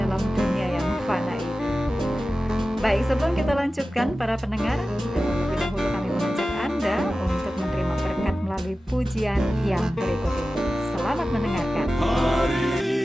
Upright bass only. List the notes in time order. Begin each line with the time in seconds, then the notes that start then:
Already playing: F1
0.48 C2
0.88 D#2
0.98 A1
1.08 A#1
1.68 F1
2.29 F1
2.68 G1
2.79 E1
2.88 C2
3.48 F2
4.08 C2
4.68 A#1
5.29 F1
5.88 A#1
6.37 muted upright bass stroke
6.49 D2
7.08 F2
7.38 E2
7.68 C2
8.07 D#2
8.17 E2
8.27 F2
8.57 D#2
8.87 C2
9.47 C2
9.94 B1
10.06 G1
10.67 A#1
11.26 F1
11.87 F1
12.46 C2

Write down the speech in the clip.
dalam dunia yang fana ini. Baik, sebelum kita lanjutkan para pendengar, eh, lebih dahulu kami mengajak Anda untuk menerima berkat melalui pujian yang berikut ini. Selamat mendengarkan. Hari